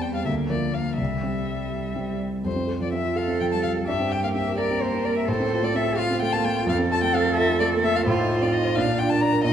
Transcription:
0.00 0.28 E2 soft
0.00 0.21 G3 soft
0.00 0.23 G3 soft
0.00 0.22 C4 soft
0.00 0.22 G4 soft
0.00 0.14 G5 medium
0.15 0.25 F5 medium
0.25 0.49 D2 soft
0.25 0.98 A#3 soft
0.25 0.34 E5 soft
0.49 0.94 F3 soft
0.49 0.94 A#3 soft
0.49 0.95 A#4 soft
0.49 0.76 D5 soft
0.74 0.98 F5 medium
0.98 1.22 C2 soft
0.98 2.23 G3 soft
0.98 2.18 E5 soft
1.23 1.93 G3 soft
1.23 1.93 C4 soft
1.23 1.93 G4 soft
1.95 2.40 G3 soft
1.95 2.41 C4 soft
1.95 2.41 G4 soft
2.44 3.83 F2 soft
2.44 2.79 C5 medium
2.56 2.76 C4 soft
2.67 2.87 A4 soft
2.80 3.00 F3 soft
2.80 2.93 D5 soft
2.93 3.12 C4 soft
2.93 3.18 E5 medium
3.05 3.24 F4 soft
3.16 3.35 A4 soft
3.16 3.84 A4 soft
3.16 3.40 F5 medium
3.28 3.47 C4 soft
3.40 3.59 F3 soft
3.40 3.45 G5 medium
3.52 3.64 G3 soft
3.52 3.63 A5 medium
3.63 3.83 F3 soft
3.63 3.71 F5 medium
3.77 3.88 A4 soft
3.87 5.24 G2 soft
3.87 4.60 G4 medium
3.87 4.13 E5 medium
4.00 4.18 C4 soft
4.11 4.30 G4 soft
4.11 4.23 G5 medium
4.23 4.41 A#3 soft
4.23 4.28 F5 soft
4.34 4.54 C4 soft
4.34 4.57 E5 medium
4.47 4.65 A#4 soft
4.58 4.77 G4 soft
4.58 5.28 A#4 soft
4.58 4.83 D5 medium
4.71 4.89 C4 soft
4.82 5.00 A#3 soft
4.82 5.06 C5 medium
4.95 5.06 C4 soft
5.05 5.24 A#3 soft
5.05 5.16 D5 medium
5.16 5.28 G4 soft
5.16 5.29 E5 medium
5.28 6.63 A2 medium
5.28 6.00 A4 medium
5.28 5.65 C5 medium
5.40 5.58 C4 soft
5.51 5.70 F4 soft
5.63 5.82 A3 soft
5.63 5.77 D5 medium
5.75 5.93 C4 soft
5.75 5.97 E5 medium
5.87 6.05 A4 soft
5.98 6.67 F4 medium
5.98 6.17 F4 soft
5.98 6.21 F5 medium
6.11 6.29 C4 soft
6.22 6.40 A3 soft
6.22 6.34 G5 medium
6.33 6.45 A#3 soft
6.33 6.46 A5 medium
6.44 6.63 A3 soft
6.44 6.68 G5 medium
6.56 6.68 F4 soft
6.66 8.02 F2 medium
6.66 8.04 A4 medium
6.66 6.76 F5 medium
6.79 6.97 C4 soft
6.91 7.09 F4 medium
6.91 7.03 A5 medium
7.03 7.21 A3 soft
7.03 7.16 G5 medium
7.14 7.32 C4 soft
7.14 7.36 F5 medium
7.27 7.44 A4 soft
7.37 7.55 F4 medium
7.37 7.60 E5 medium
7.49 7.67 C4 soft
7.60 7.79 A3 soft
7.60 7.68 D5 medium
7.73 7.84 A#3 soft
7.84 8.02 A3 soft
7.84 7.97 E5 medium
7.95 8.06 F4 soft
7.95 8.06 F5 medium
8.07 8.73 A2 medium
8.07 8.78 F4 medium
8.07 8.43 C5 medium
8.18 8.36 D#4 soft
8.29 8.48 F4 soft
8.42 8.60 C4 soft
8.42 8.54 D5 medium
8.53 8.71 D#4 soft
8.53 8.76 D#5 medium
8.65 8.76 C5 soft
8.75 9.43 A#2 medium
8.75 9.45 D4 medium
8.75 9.00 F5 medium
8.88 9.06 D4 soft
8.99 9.17 F4 soft
8.99 9.11 G5 medium
9.09 9.29 A#3 soft
9.09 9.22 A5 medium
9.21 9.40 D4 soft
9.21 9.44 A#5 medium
9.33 9.45 A#4 soft
9.44 9.53 A#2 medium
9.44 9.53 D#4 medium
9.44 9.53 D#5 medium

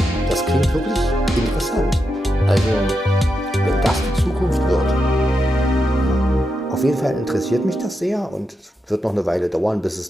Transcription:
0.00 0.13 F2 loud
0.00 0.92 C4 medium
0.00 0.92 D#4 medium
0.00 0.92 F4 medium
0.00 0.92 G#4 medium
0.00 0.92 C5 medium
0.00 1.90 C5 medium
0.00 1.88 F5 medium
0.00 1.88 G#5 medium
0.15 0.29 F1 medium
0.15 0.30 D#4 medium
0.31 0.38 F4 medium
0.31 closed hi-hat medium
0.47 0.62 F2 medium
0.47 0.63 G#4 loud
0.63 0.78 F1 loud
0.63 0.70 C4 medium
0.63 kick loud
0.63 closed hi-hat medium
0.80 0.95 D#4 medium
0.95 1.10 F1 medium
0.95 1.56 C4 medium
0.95 1.56 D#4 medium
0.95 1.56 F4 medium
0.95 1.03 F4 medium
0.95 1.56 G#4 medium
0.95 1.56 D5 loud
0.95 closed hi-hat medium
1.12 1.26 D#1 medium
1.12 1.27 G#4 loud
1.28 1.42 F1 loud
1.28 1.35 C4 medium
1.28 kick loud
1.28 snare loud
1.28 closed hi-hat medium
1.44 1.58 F1 medium
1.44 1.59 D#4 medium
1.60 1.88 C4 medium
1.60 1.88 D#4 medium
1.60 1.88 F4 medium
1.60 1.67 F4 medium
1.60 1.88 G#4 medium
1.60 1.88 A#4 loud
1.60 closed hi-hat medium
1.76 1.91 F1 medium
1.76 1.92 G#4 medium
1.92 2.07 G1 medium
1.92 3.50 B3 medium
1.92 1.99 B3 medium
1.92 3.50 D4 medium
1.92 3.50 G4 medium
1.92 3.50 B4 medium
1.92 4.16 B4 medium
1.92 3.50 D5 medium
1.92 4.16 D5 medium
1.92 4.16 G5 medium
1.92 4.16 D6 medium
1.92 kick loud
1.92 closed hi-hat medium
2.09 2.24 D4 medium
2.25 2.39 G1 medium
2.25 2.32 G4 medium
2.25 closed hi-hat medium
2.41 2.55 G2 medium
2.41 2.56 B4 medium
2.57 2.71 G2 loud
2.57 2.64 B3 medium
2.57 kick loud
2.57 snare loud
2.57 closed hi-hat medium
2.73 2.87 G1 medium
2.73 2.88 D4 medium
2.89 2.96 G4 medium
2.89 closed hi-hat medium
3.05 3.20 G2 medium
3.05 3.21 B4 loud
3.21 3.36 G1 loud
3.21 3.28 B3 medium
3.21 kick loud
3.21 closed hi-hat medium
3.38 3.53 D4 medium
3.54 3.68 G2 medium
3.54 4.14 B3 medium
3.54 4.14 D4 medium
3.54 3.69 G4 medium
3.54 4.14 G4 medium
3.54 4.14 B4 medium
3.54 4.14 F5 loud
3.54 closed hi-hat medium
3.70 3.84 G1 medium
3.70 3.81 G4 medium
3.86 4.00 D2 medium
3.86 3.97 B3 medium
3.86 kick loud
3.86 snare loud
3.86 closed hi-hat medium
4.02 4.16 F1 medium
4.02 4.17 B4 medium
4.18 6.40 C2 medium
4.18 7.84 A#3 medium
4.18 4.79 A#3 medium
4.18 7.84 C4 medium
4.18 7.84 D#4 medium
4.18 7.84 G4 medium
4.18 7.84 A#4 medium
4.18 7.84 D#5 medium
4.18 kick loud

